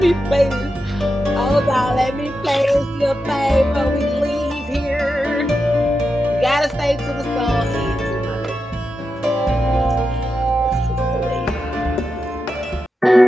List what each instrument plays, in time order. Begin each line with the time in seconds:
Already playing: upright bass G1, cuban tres D4
0.00 steel-string acoustic guitar F3 A#3 D4 G4, cuban tres A#4
0.25 cuban tres F4
0.50 cuban tres D5 F5, muted steel-string acoustic guitar stroke
0.75 upright bass G1, cuban tres F4
1.00 steel-string acoustic guitar F3 A#3 D4 G4, cuban tres D5
1.25 steel-string acoustic guitar F3 A#3 D4 G4, cuban tres C#4 C#5
1.50 upright bass A1, steel-string acoustic guitar E3 A3 C#4 E4, cuban tres C#4
1.74 steel-string acoustic guitar A3 C#4 E4
1.87 upright bass A1
1.99 steel-string acoustic guitar E3 A3 C#4 E4, cuban tres A4
2.25 cuban tres C#4
2.49 muted steel-string acoustic guitar stroke
2.75 upright bass A1, cuban tres E4
2.99 steel-string acoustic guitar E3 A3 C#4 E4, cuban tres C#5
3.24 steel-string acoustic guitar A3 C#4 E4, cuban tres F4
3.49 upright bass D2, steel-string acoustic guitar D3 F3 A3 D4 E4, cuban tres D5
3.74 steel-string acoustic guitar F3 A3 D4 E4, cuban tres D4
3.86 upright bass D2
3.99 steel-string acoustic guitar F3 A3 D4 E4, cuban tres D5
4.25 cuban tres F4
4.50 cuban tres D5 A5, muted steel-string acoustic guitar stroke
4.74 upright bass D2, cuban tres F4
4.99 steel-string acoustic guitar F3 A3 D4 E4, cuban tres F5
5.24 steel-string acoustic guitar F3 A3 D4 E4, cuban tres D4
5.49 upright bass A#1, steel-string acoustic guitar F3 A#3 D4 F4, cuban tres D4 D5
5.74 steel-string acoustic guitar A#3 D4 F4
5.86 upright bass A#1
5.99 steel-string acoustic guitar F3 A#3 D4 F4, cuban tres A#4 D5
6.24 cuban tres D4
6.48 cuban tres G5, muted steel-string acoustic guitar stroke
6.73 upright bass A#1, cuban tres F4
6.98 steel-string acoustic guitar F3 A#3 D4 F4, cuban tres D5 F5
7.24 steel-string acoustic guitar A#3 D4 F4, cuban tres E4
7.48 upright bass A1, steel-string acoustic guitar E3 G3 C#4 E4, cuban tres A4
7.74 steel-string acoustic guitar G3 C#4 E4, cuban tres C#4
7.86 upright bass A1
7.98 steel-string acoustic guitar E3 G3 C#4 E4, cuban tres A4
8.23 cuban tres E4
8.48 cuban tres C#5 E5, muted steel-string acoustic guitar stroke
8.72 upright bass A1, cuban tres E4
8.98 steel-string acoustic guitar E3 G3 C#4 E4
9.23 steel-string acoustic guitar G3 C#4 E4, cuban tres C4 D5
9.47 upright bass A#1, steel-string acoustic guitar D3 A#3 C4 F4, cuban tres C4
9.73 steel-string acoustic guitar A#3 C4 F4
9.85 upright bass A#1
9.97 steel-string acoustic guitar D3 A#3 C4 F4, cuban tres A#4
10.22 cuban tres C4
10.48 muted steel-string acoustic guitar stroke
10.72 upright bass A#1, cuban tres F4
10.98 steel-string acoustic guitar D3 A#3 C4 F4, cuban tres C5
11.22 steel-string acoustic guitar A#3 C4 F4, cuban tres F4
11.47 upright bass D2, steel-string acoustic guitar D3 A3 D4 F4, cuban tres A4, high bongo
11.72 steel-string acoustic guitar A3 D4 F4, cuban tres D4, high bongo
11.85 upright bass D2
11.97 steel-string acoustic guitar D3 A3 D4 F4, cuban tres A4, high bongo
12.23 cuban tres F4, high bongo
12.48 cuban tres D5 E5, muted steel-string acoustic guitar stroke, high bongo
12.55 cuban tres D5
12.63 cuban tres E5
12.72 upright bass D2, cuban tres F4, high bongo